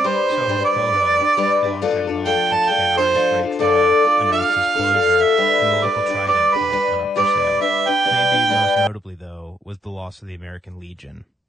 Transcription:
0.04 0.31 G3 medium
0.04 0.31 D4 medium
0.04 0.29 G4 loud
0.04 0.29 B4 medium
0.04 0.62 C5 loud
0.30 0.48 D4 soft
0.30 0.48 G4 medium
0.30 0.48 B4 medium
0.49 0.91 G3 medium
0.49 0.93 D4 loud
0.49 0.93 G4 medium
0.49 0.93 B4 medium
0.65 1.94 D5 loud
0.93 1.19 G3 medium
0.93 1.20 D4 medium
0.93 1.19 G4 medium
0.93 1.18 B4 medium
1.19 1.37 D4 soft
1.19 1.37 G4 medium
1.19 1.37 B4 medium
1.37 1.64 G3 medium
1.37 1.64 D4 loud
1.37 1.64 G4 loud
1.37 1.63 B4 loud
1.64 1.81 D4 soft
1.64 1.82 G4 medium
1.64 1.82 B4 medium
1.82 2.08 F3 medium
1.82 2.09 A3 loud
1.82 2.08 D4 loud
1.82 2.08 F4 loud
1.82 2.06 A4 loud
2.07 2.25 D4 medium
2.07 2.25 F4 medium
2.07 2.26 A4 medium
2.25 2.70 F3 medium
2.25 2.69 A3 medium
2.25 2.70 D4 medium
2.25 2.70 F4 medium
2.25 2.71 A4 loud
2.25 2.54 G5 loud
2.52 2.72 A5 loud
2.70 2.97 A3 medium
2.70 2.97 D4 medium
2.70 2.96 F4 medium
2.70 2.95 A4 medium
2.70 2.97 G5 loud
2.96 3.14 D4 soft
2.96 3.14 F4 medium
2.96 3.14 A4 medium
2.96 3.39 C5 loud
3.14 3.42 F3 medium
3.14 3.42 A3 medium
3.14 3.42 D4 medium
3.14 3.41 F4 loud
3.14 3.40 A4 medium
3.41 3.59 D4 soft
3.41 3.59 F4 medium
3.41 3.59 A4 medium
3.59 4.04 D3 medium
3.59 4.03 A3 medium
3.59 4.04 D4 medium
3.59 4.04 F4 medium
3.59 4.05 A4 medium
3.59 4.28 D5 loud
4.04 4.31 A3 medium
4.04 4.31 D4 medium
4.04 4.31 F4 medium
4.04 4.30 A4 medium
4.31 4.47 D4 soft
4.31 4.48 F4 medium
4.31 4.48 A4 medium
4.31 5.23 F5 loud
4.48 4.75 A3 medium
4.48 4.76 D4 medium
4.48 4.75 F4 medium
4.48 4.74 A4 medium
4.75 4.92 D4 soft
4.75 4.93 F4 soft
4.75 4.93 A4 medium
4.93 5.36 A3 medium
4.93 5.37 D4 medium
4.93 5.37 F4 medium
4.93 5.38 A4 medium
5.21 5.85 E5 loud
5.37 5.81 G3 medium
5.37 5.83 D4 medium
5.37 5.82 G4 medium
5.37 5.82 B4 medium
5.82 6.09 G3 medium
5.82 6.09 D4 medium
5.82 6.09 G4 medium
5.82 6.08 B4 medium
5.82 6.27 D5 medium
6.09 6.26 D4 soft
6.09 6.27 G4 medium
6.09 6.27 B4 medium
6.26 6.54 G3 medium
6.26 6.54 D4 medium
6.26 6.54 G4 medium
6.26 6.53 B4 medium
6.26 6.56 D5 loud
6.54 6.71 D4 soft
6.54 6.72 G4 medium
6.54 6.98 B4 medium
6.54 6.72 B4 medium
6.72 7.15 G3 medium
6.72 7.16 D4 medium
6.72 7.15 G4 medium
6.72 7.16 B4 medium
7.16 7.59 G3 medium
7.16 7.60 D4 medium
7.16 7.60 G4 loud
7.16 7.61 B4 medium
7.16 7.58 D5 loud
7.60 7.87 G3 medium
7.60 7.87 D4 medium
7.60 7.86 G4 medium
7.60 7.86 B4 medium
7.60 7.89 E5 loud
7.87 8.04 D4 soft
7.87 8.05 G4 medium
7.87 8.05 B4 medium
7.87 8.76 G5 loud
8.04 8.32 G3 medium
8.04 8.32 D4 medium
8.04 8.32 G4 medium
8.04 8.31 B4 medium
8.32 8.49 D4 medium
8.32 8.50 G4 medium
8.32 8.50 B4 medium
8.50 8.87 G3 medium
8.50 8.87 D4 medium
8.50 8.87 G4 medium
8.50 8.87 B4 medium
8.76 8.87 G5 loud

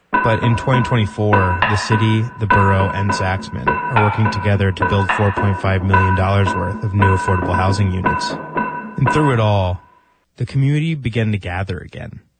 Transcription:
0.13 taiko medium
0.13 taiko low-mid medium
0.13 taiko high medium
0.13 high woodblock soft
0.31 taiko high soft
0.43 taiko low-mid medium
0.43 taiko high soft
0.43 high woodblock soft
0.61 taiko high soft
0.73 taiko low-mid medium
0.73 taiko high medium
0.73 high woodblock soft
0.91 taiko high soft
1.03 taiko high soft
1.21 taiko high soft
1.32 taiko loud
1.32 taiko low-mid medium
1.32 taiko high medium
1.32 high woodblock soft
1.62 taiko rim medium
1.62 taiko high soft
1.81 taiko high soft
1.92 taiko low-mid medium
1.92 taiko high medium
1.92 high woodblock soft
2.10 taiko high soft
2.22 taiko high soft
2.39 taiko high soft
2.50 taiko medium
2.50 taiko mid medium
2.50 taiko high medium
2.50 high woodblock medium
2.69 taiko high soft
2.80 taiko mid medium
2.80 taiko high soft
2.80 high woodblock soft
2.97 taiko high soft
3.09 taiko mid loud
3.09 taiko high medium
3.09 high woodblock soft
3.26 taiko high soft
3.38 taiko high soft
3.56 taiko high soft
3.67 taiko medium
3.67 taiko mid medium
3.67 taiko high medium
3.67 high woodblock soft
3.96 taiko rim medium
3.96 taiko high soft
4.13 taiko high soft
4.25 taiko mid medium
4.25 taiko high medium
4.25 high woodblock soft
4.43 taiko high soft
4.54 taiko high soft
4.71 taiko high soft
4.80 taiko medium
4.80 taiko low-mid medium
4.80 taiko high medium
4.80 high woodblock soft
4.98 taiko high soft
5.09 taiko rim medium
5.09 taiko high soft
5.09 high woodblock soft
5.26 taiko high soft
5.37 taiko low-mid loud
5.37 taiko high medium
5.37 high woodblock soft
5.54 taiko high soft
5.64 taiko low-mid medium
5.64 taiko high soft
5.80 taiko low-mid medium
5.80 taiko high soft
5.92 taiko medium
5.92 taiko high medium
5.92 high woodblock medium
6.20 taiko high soft
6.37 taiko high soft
6.46 taiko low-mid medium
6.46 taiko high medium
6.46 high woodblock soft
6.64 taiko high soft
6.74 taiko high medium
6.90 taiko high soft
6.99 taiko medium
6.99 taiko low-mid medium
6.99 taiko mid medium
6.99 taiko high medium
6.99 high woodblock soft
7.16 taiko high soft
7.28 taiko high medium
7.28 high woodblock soft
7.42 taiko low-mid medium
7.42 taiko mid medium
7.42 taiko high soft
7.53 taiko high medium
7.53 high woodblock soft
7.68 taiko low-mid medium
7.68 taiko mid medium
7.68 taiko high soft
7.80 taiko high soft
7.96 taiko high soft
8.04 taiko medium
8.04 taiko low-mid medium
8.04 taiko mid medium
8.04 taiko high medium
8.04 high woodblock soft
8.22 taiko high soft
8.30 taiko low-mid medium
8.30 taiko mid medium
8.30 taiko high soft
8.48 taiko high soft
8.56 taiko low-mid medium
8.56 taiko mid medium
8.56 taiko high medium
8.56 high woodblock soft
8.73 taiko high soft
8.83 taiko high soft
8.98 taiko high soft
9.06 taiko medium
9.06 taiko low-mid medium
9.06 taiko mid medium
9.06 taiko high medium
9.06 high woodblock medium

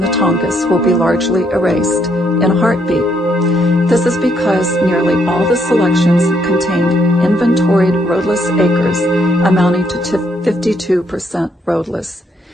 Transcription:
0.00 1.62 A#3 medium
0.00 1.62 D#4 medium
0.00 1.62 G#4 medium
0.00 1.62 C5 medium
1.65 4.82 F3 medium
1.65 8.01 D#4 medium
1.65 4.82 G#4 medium
1.65 8.01 C5 loud
4.85 8.02 F3 medium
4.85 8.02 G4 medium
8.04 11.20 F3 medium
8.04 11.20 D#4 medium
8.04 11.20 G#4 medium
8.04 11.20 C5 medium

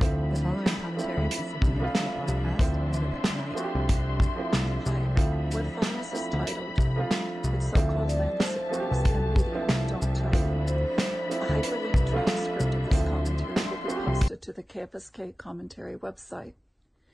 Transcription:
0.00 0.53 D2 loud
0.00 0.96 F3 medium
0.00 7.72 F3 medium
0.00 0.97 A3 medium
0.00 0.02 C4 medium
0.00 0.89 C4 medium
0.00 7.72 D4 medium
0.00 0.04 E4 medium
0.00 0.89 E4 medium
0.00 2.61 F#4 medium
0.00 2.61 G4 medium
0.00 7.72 E5 medium
0.00 2.57 B5 medium
0.00 kick loud
0.00 closed hi-hat medium
0.35 shaker soft
0.66 snare loud
0.66 closed hi-hat medium
0.96 1.69 F3 medium
0.96 1.70 A3 medium
0.96 1.70 C4 medium
0.96 shaker soft
1.00 1.71 E4 medium
1.17 1.28 D2 medium
1.31 closed hi-hat loud
1.62 1.88 C2 medium
1.62 kick medium
1.62 shaker medium
1.80 2.51 F3 medium
1.80 2.51 A3 medium
1.80 2.52 C4 medium
1.84 2.53 F4 loud
1.95 snare loud
1.95 snare medium
1.95 closed hi-hat medium
2.28 2.53 C2 medium
2.28 shaker medium
2.58 3.11 D2 loud
2.58 3.45 F3 medium
2.58 3.46 A3 medium
2.58 3.47 C4 medium
2.58 5.15 C6 medium
2.58 kick loud
2.58 closed hi-hat medium
2.62 3.48 E4 medium
2.93 shaker soft
3.24 snare loud
3.24 closed hi-hat medium
3.53 4.27 F3 medium
3.53 4.27 A3 medium
3.53 4.28 C4 medium
3.53 shaker soft
3.57 3.64 F#4 medium
3.64 4.32 G4 medium
3.75 4.26 C2 medium
3.89 kick medium
3.89 closed hi-hat loud
4.20 kick medium
4.20 shaker medium
4.36 5.08 F3 medium
4.36 5.08 A3 medium
4.36 5.09 C4 medium
4.40 5.10 E4 medium
4.53 4.79 C2 loud
4.53 snare loud
4.53 snare medium
4.53 closed hi-hat medium
4.86 5.19 C2 medium
4.86 shaker medium
5.15 5.69 D2 loud
5.15 6.03 F3 loud
5.15 6.04 A3 medium
5.15 6.05 C4 medium
5.15 7.73 B5 medium
5.15 kick loud
5.15 closed hi-hat medium
5.20 6.05 E4 medium
5.51 closed hi-hat soft
5.51 shaker soft
5.82 snare loud
5.82 closed hi-hat medium
6.12 6.85 F3 medium
6.12 6.86 A3 medium
6.12 6.86 C4 medium
6.12 shaker soft
6.16 6.87 E4 medium
6.33 6.44 D2 medium
6.47 closed hi-hat loud
6.78 7.04 C2 medium
6.78 kick medium
6.78 shaker medium
6.96 7.67 F3 medium
6.96 7.67 A3 medium
6.96 7.68 C4 medium
7.00 7.69 F4 loud
7.11 snare loud
7.11 closed hi-hat medium
7.44 7.70 C2 medium
7.44 shaker medium
7.74 8.27 D2 loud
7.74 8.62 F3 medium
7.74 14.28 F3 medium
7.74 8.62 A3 medium
7.74 8.63 C4 medium
7.74 14.28 D4 medium
7.74 14.28 E5 medium
7.74 10.31 A5 medium
7.74 kick loud
7.74 closed hi-hat medium
7.78 8.64 E4 medium
7.94 8.07 E5 medium
8.08 8.37 D5 medium
8.08 closed hi-hat soft
8.08 shaker soft
8.40 8.88 C5 medium
8.40 snare loud
8.40 closed hi-hat medium
8.69 9.43 F3 medium
8.69 9.43 A3 medium
8.69 9.44 C4 medium
8.73 8.80 F#4 medium
8.73 shaker medium
8.80 9.48 G4 loud
8.91 9.43 C2 medium
8.91 9.04 B4 medium
9.05 9.34 A4 medium
9.05 kick medium
9.05 closed hi-hat loud
9.36 9.65 B4 medium
9.36 kick loud
9.36 shaker medium
9.52 10.24 F3 medium
9.52 10.25 A3 medium
9.52 10.25 C4 medium
9.56 10.26 E4 loud
9.69 9.95 C2 loud
9.69 snare loud
9.69 closed hi-hat medium
10.02 10.35 C2 loud
10.02 shaker medium
10.32 10.85 D2 loud
10.32 11.19 F3 medium
10.32 11.20 A3 medium
10.32 11.21 C4 medium
10.32 12.89 B5 medium
10.32 kick loud
10.32 closed hi-hat medium
10.36 11.22 E4 medium
10.67 11.59 C5 medium
10.67 shaker soft
10.98 snare loud
10.98 closed hi-hat loud
11.28 12.01 F3 medium
11.28 12.02 A3 medium
11.28 12.03 C4 medium
11.28 closed hi-hat soft
11.28 shaker medium
11.32 12.03 E4 loud
11.49 11.60 D2 medium
11.62 12.10 B4 medium
11.62 closed hi-hat loud
11.94 12.20 C2 medium
11.94 kick medium
11.94 shaker medium
12.12 12.83 F3 medium
12.12 12.84 A3 medium
12.12 12.84 C4 medium
12.12 12.87 A4 medium
12.16 12.85 F4 loud
12.27 snare loud
12.27 snare medium
12.27 closed hi-hat medium
12.60 12.86 C2 medium
12.60 shaker medium
12.90 13.43 D2 loud
12.90 13.78 F3 medium
12.90 13.78 A3 medium
12.90 13.79 C4 medium
12.90 14.28 C6 loud
12.90 kick loud
12.90 closed hi-hat medium
12.94 13.80 E4 medium
13.25 shaker soft
13.56 snare loud
13.56 closed hi-hat loud
13.85 14.28 F3 medium
13.85 14.28 A3 medium
13.85 14.28 C4 medium
13.89 13.96 F#4 medium
13.89 shaker medium
13.96 14.28 G4 loud
14.07 14.28 C2 loud
14.21 kick loud
14.21 closed hi-hat loud

